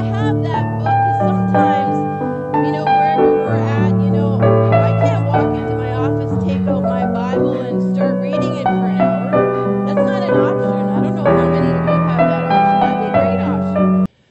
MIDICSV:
0, 0, Header, 1, 2, 480
1, 0, Start_track
1, 0, Key_signature, 2, "major"
1, 0, Tempo, 665927
1, 1106, Time_signature, 6, 3, 24, 8
1, 2053, Tempo, 623053
1, 4453, Tempo, 683371
1, 5421, Key_signature, 2, "minor"
1, 5893, Tempo, 655022
1, 7813, Tempo, 630252
1, 10420, End_track
2, 0, Start_track
2, 0, Title_t, "Grand piano"
2, 0, Program_c, 0, 0
2, 0, Control_c, 0, 64, 127
2, 0, Note_on_c, 0, 38, 46
2, 0, Note_on_c, 0, 45, 37
2, 0, Note_on_c, 0, 69, 47
2, 0, Note_on_c, 0, 74, 50
2, 0, Note_on_c, 0, 78, 70
2, 142, Note_on_c, 0, 50, 38
2, 350, Note_off_c, 0, 74, 0
2, 352, Note_off_c, 0, 69, 0
2, 372, Note_off_c, 0, 45, 0
2, 383, Note_on_c, 0, 45, 45
2, 388, Note_on_c, 0, 81, 67
2, 402, Note_off_c, 0, 78, 0
2, 609, Note_off_c, 0, 81, 0
2, 621, Note_on_c, 0, 79, 65
2, 865, Note_on_c, 0, 74, 57
2, 870, Note_on_c, 0, 54, 38
2, 871, Note_off_c, 0, 79, 0
2, 1080, Note_off_c, 0, 50, 0
2, 1082, Note_off_c, 0, 38, 0
2, 1086, Note_off_c, 0, 45, 0
2, 1102, Note_off_c, 0, 54, 0
2, 1103, Note_off_c, 0, 74, 0
2, 1111, Note_on_c, 0, 71, 54
2, 1113, Note_on_c, 0, 43, 57
2, 1113, Note_on_c, 0, 79, 70
2, 1114, Note_on_c, 0, 74, 58
2, 1116, Control_c, 0, 64, 0
2, 1250, Control_c, 0, 64, 127
2, 1346, Note_on_c, 0, 50, 40
2, 1590, Note_on_c, 0, 59, 46
2, 1795, Note_off_c, 0, 71, 0
2, 1796, Note_off_c, 0, 74, 0
2, 1811, Note_off_c, 0, 50, 0
2, 1822, Note_on_c, 0, 50, 50
2, 1830, Note_on_c, 0, 81, 75
2, 1846, Note_off_c, 0, 79, 0
2, 2065, Note_off_c, 0, 81, 0
2, 2067, Note_on_c, 0, 79, 78
2, 2277, Note_off_c, 0, 59, 0
2, 2289, Note_on_c, 0, 59, 46
2, 2308, Note_on_c, 0, 69, 74
2, 2310, Note_off_c, 0, 79, 0
2, 2310, Note_on_c, 0, 66, 51
2, 2312, Note_on_c, 0, 62, 51
2, 2508, Note_off_c, 0, 43, 0
2, 2514, Note_off_c, 0, 50, 0
2, 2525, Note_off_c, 0, 59, 0
2, 2527, Note_on_c, 0, 45, 61
2, 2546, Control_c, 0, 64, 0
2, 2700, Control_c, 0, 64, 127
2, 2765, Note_on_c, 0, 54, 45
2, 2999, Note_off_c, 0, 45, 0
2, 3010, Note_on_c, 0, 45, 47
2, 3228, Note_off_c, 0, 66, 0
2, 3229, Note_off_c, 0, 62, 0
2, 3233, Note_off_c, 0, 54, 0
2, 3234, Note_off_c, 0, 45, 0
2, 3245, Note_on_c, 0, 45, 66
2, 3260, Control_c, 0, 64, 0
2, 3265, Note_on_c, 0, 64, 49
2, 3268, Note_on_c, 0, 73, 73
2, 3270, Note_on_c, 0, 67, 55
2, 3286, Note_off_c, 0, 69, 0
2, 3399, Control_c, 0, 64, 127
2, 3484, Note_on_c, 0, 52, 47
2, 3497, Note_on_c, 0, 76, 78
2, 3505, Note_off_c, 0, 73, 0
2, 3707, Note_off_c, 0, 76, 0
2, 3718, Note_on_c, 0, 76, 64
2, 3732, Note_on_c, 0, 61, 44
2, 3938, Note_off_c, 0, 45, 0
2, 3939, Note_off_c, 0, 64, 0
2, 3941, Note_off_c, 0, 67, 0
2, 3946, Note_off_c, 0, 52, 0
2, 3958, Note_off_c, 0, 61, 0
2, 3965, Note_off_c, 0, 76, 0
2, 3971, Note_on_c, 0, 38, 57
2, 3971, Note_on_c, 0, 78, 71
2, 3974, Control_c, 0, 64, 0
2, 3975, Note_on_c, 0, 74, 51
2, 3977, Note_on_c, 0, 69, 52
2, 4121, Control_c, 0, 64, 127
2, 4206, Note_on_c, 0, 45, 40
2, 4458, Note_on_c, 0, 50, 39
2, 4675, Note_off_c, 0, 38, 0
2, 4680, Note_off_c, 0, 45, 0
2, 4687, Note_off_c, 0, 50, 0
2, 4696, Note_on_c, 0, 42, 51
2, 4701, Control_c, 0, 64, 0
2, 4806, Control_c, 0, 64, 127
2, 4953, Note_on_c, 0, 73, 47
2, 4956, Note_on_c, 0, 49, 35
2, 5058, Note_off_c, 0, 73, 0
2, 5068, Note_on_c, 0, 76, 42
2, 5155, Note_off_c, 0, 78, 0
2, 5156, Note_off_c, 0, 74, 0
2, 5157, Note_off_c, 0, 69, 0
2, 5176, Note_off_c, 0, 76, 0
2, 5196, Note_on_c, 0, 58, 38
2, 5196, Note_on_c, 0, 78, 42
2, 5401, Note_off_c, 0, 42, 0
2, 5412, Note_off_c, 0, 78, 0
2, 5412, Note_on_c, 0, 71, 59
2, 5416, Note_off_c, 0, 49, 0
2, 5422, Note_off_c, 0, 58, 0
2, 5426, Note_on_c, 0, 66, 44
2, 5427, Note_on_c, 0, 62, 41
2, 5431, Control_c, 0, 64, 0
2, 5440, Note_on_c, 0, 47, 52
2, 5532, Control_c, 0, 64, 127
2, 5676, Note_on_c, 0, 54, 42
2, 5888, Note_on_c, 0, 73, 63
2, 5903, Note_off_c, 0, 71, 0
2, 5909, Note_on_c, 0, 59, 38
2, 6106, Note_off_c, 0, 62, 0
2, 6106, Note_off_c, 0, 66, 0
2, 6123, Note_on_c, 0, 74, 59
2, 6137, Note_off_c, 0, 73, 0
2, 6141, Note_off_c, 0, 47, 0
2, 6152, Note_on_c, 0, 47, 54
2, 6364, Note_on_c, 0, 78, 72
2, 6373, Note_off_c, 0, 74, 0
2, 6375, Note_off_c, 0, 54, 0
2, 6386, Note_on_c, 0, 54, 48
2, 6600, Note_off_c, 0, 47, 0
2, 6611, Note_on_c, 0, 47, 46
2, 6614, Note_on_c, 0, 76, 69
2, 6615, Note_off_c, 0, 78, 0
2, 6834, Note_off_c, 0, 59, 0
2, 6847, Note_off_c, 0, 47, 0
2, 6848, Note_off_c, 0, 54, 0
2, 6855, Note_on_c, 0, 74, 77
2, 6858, Note_on_c, 0, 47, 61
2, 6863, Note_off_c, 0, 76, 0
2, 6865, Control_c, 0, 64, 0
2, 6867, Note_on_c, 0, 67, 56
2, 6868, Note_on_c, 0, 71, 54
2, 6985, Control_c, 0, 64, 127
2, 7094, Note_on_c, 0, 55, 48
2, 7326, Note_on_c, 0, 73, 72
2, 7343, Note_on_c, 0, 59, 52
2, 7353, Note_off_c, 0, 74, 0
2, 7547, Note_off_c, 0, 71, 0
2, 7553, Note_off_c, 0, 67, 0
2, 7558, Note_on_c, 0, 71, 75
2, 7569, Note_off_c, 0, 47, 0
2, 7577, Note_off_c, 0, 73, 0
2, 7577, Note_on_c, 0, 67, 47
2, 7578, Note_on_c, 0, 62, 52
2, 7580, Note_on_c, 0, 47, 63
2, 7803, Note_off_c, 0, 55, 0
2, 7814, Note_on_c, 0, 55, 55
2, 8048, Note_off_c, 0, 47, 0
2, 8059, Note_on_c, 0, 47, 54
2, 8078, Note_off_c, 0, 71, 0
2, 8271, Note_off_c, 0, 67, 0
2, 8272, Note_off_c, 0, 62, 0
2, 8275, Note_off_c, 0, 59, 0
2, 8286, Note_on_c, 0, 73, 83
2, 8288, Note_off_c, 0, 55, 0
2, 8295, Note_off_c, 0, 47, 0
2, 8295, Note_on_c, 0, 40, 74
2, 8298, Note_on_c, 0, 64, 60
2, 8298, Note_on_c, 0, 67, 63
2, 8312, Control_c, 0, 64, 0
2, 8460, Control_c, 0, 64, 127
2, 8534, Note_on_c, 0, 47, 51
2, 8757, Note_on_c, 0, 74, 77
2, 8776, Note_on_c, 0, 52, 47
2, 8789, Note_off_c, 0, 73, 0
2, 8984, Note_off_c, 0, 64, 0
2, 8984, Note_off_c, 0, 67, 0
2, 8995, Note_on_c, 0, 76, 81
2, 9006, Note_on_c, 0, 59, 58
2, 9012, Note_off_c, 0, 74, 0
2, 9235, Note_on_c, 0, 55, 48
2, 9238, Note_on_c, 0, 79, 83
2, 9247, Note_off_c, 0, 76, 0
2, 9453, Note_off_c, 0, 47, 0
2, 9466, Note_off_c, 0, 59, 0
2, 9474, Note_on_c, 0, 78, 72
2, 9477, Note_on_c, 0, 59, 49
2, 9487, Note_off_c, 0, 79, 0
2, 9691, Note_off_c, 0, 40, 0
2, 9694, Note_off_c, 0, 52, 0
2, 9702, Note_off_c, 0, 55, 0
2, 9713, Note_off_c, 0, 59, 0
2, 9720, Note_on_c, 0, 42, 55
2, 9723, Note_on_c, 0, 76, 74
2, 9726, Note_off_c, 0, 78, 0
2, 9735, Control_c, 0, 64, 0
2, 9739, Note_on_c, 0, 70, 54
2, 9743, Note_on_c, 0, 73, 54
2, 9884, Control_c, 0, 64, 127
2, 9964, Note_on_c, 0, 49, 43
2, 10190, Note_on_c, 0, 74, 69
2, 10212, Note_on_c, 0, 54, 41
2, 10221, Note_off_c, 0, 76, 0
2, 10418, Note_off_c, 0, 73, 0
2, 10420, Note_off_c, 0, 42, 0
2, 10420, Note_off_c, 0, 49, 0
2, 10420, Note_off_c, 0, 54, 0
2, 10420, Note_off_c, 0, 70, 0
2, 10420, Note_off_c, 0, 74, 0
2, 10420, End_track
0, 0, End_of_file